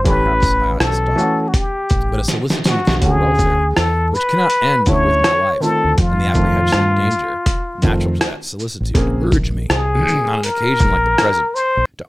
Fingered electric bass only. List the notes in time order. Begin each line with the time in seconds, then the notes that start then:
0.06 A1
0.80 B1
1.91 A1
2.87 B1
3.02 D2
3.77 E2
4.87 D2
5.84 D2
5.99 F2
6.74 G2
7.84 F2
8.80 A1
8.95 A#1
9.70 C2
10.81 A#1
11.77 A#1